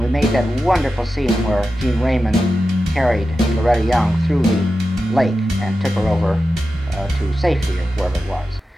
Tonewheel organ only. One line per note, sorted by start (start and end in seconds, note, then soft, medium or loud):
0.00 0.21 C#2 medium
0.22 0.74 G#1 loud
0.75 1.27 F#1 medium
1.28 1.80 A#1 medium
1.81 2.32 C#2 medium
2.33 2.85 F#2 loud
2.87 3.38 D#2 medium
3.39 3.91 C#2 medium
3.92 4.44 E2 medium
4.45 4.96 F#2 medium
4.97 5.49 A2 medium
5.50 6.02 G2 medium
6.03 6.55 E2 medium
6.56 6.74 D2 medium
6.74 6.92 C#2 medium
6.91 7.08 A1 medium
7.09 7.61 C#2 medium
7.62 8.14 B1 medium
8.15 8.59 F#1 medium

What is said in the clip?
we made that wonderful scene where Gene Raymond carried Loretta Young through the lake and took her over uh, to safety or wherever it was.